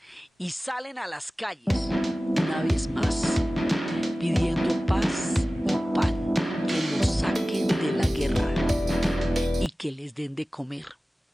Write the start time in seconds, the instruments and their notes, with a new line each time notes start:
1.67 tine electric piano G3 B3, kick, closed hi-hat
1.72 tine electric piano C4 E4
1.90 snare
2.04 closed hi-hat
2.36 snare, closed hi-hat
2.70 kick, closed hi-hat
3.00 tine electric piano G#3 B3, kick, closed hi-hat
3.06 tine electric piano D4 E4
3.23 snare
3.36 kick, closed hi-hat
3.56 snare
3.69 snare, closed hi-hat
3.88 closed hi-hat
4.03 closed hi-hat
4.33 tine electric piano G3 B3, kick, closed hi-hat
4.39 tine electric piano C4 E4
4.56 snare
4.70 closed hi-hat
4.88 kick
5.02 snare, closed hi-hat
5.36 kick, closed hi-hat
5.66 tine electric piano G3 B3, closed hi-hat
5.71 tine electric piano D4 E4
6.02 kick, closed hi-hat
6.36 snare, closed hi-hat
6.69 open hi-hat
7.00 sub bass A1, tine electric piano G3 B3, kick, closed hi-hat, tambourine
7.05 tine electric piano C4 E4
7.22 snare
7.35 music box A4, closed hi-hat, tambourine, triangle
7.54 tambourine
7.69 music box G4, snare, closed hi-hat, tambourine
8.03 sub bass E1, kick, closed hi-hat, tambourine
8.21 tambourine
8.34 tine electric piano G#3 B3, music box B4, kick, closed hi-hat, tambourine
8.39 tine electric piano D4 E4
8.56 snare
8.69 music box D5, kick, closed hi-hat, tambourine
8.87 snare, tambourine
9.02 snare, closed hi-hat, tambourine
9.21 closed hi-hat
9.36 music box B4, closed hi-hat, tambourine
9.54 tambourine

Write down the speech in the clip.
y salen a las calles, una vez más, pidiendo paz y pan, que los saquen de la guerra y que les den de comer.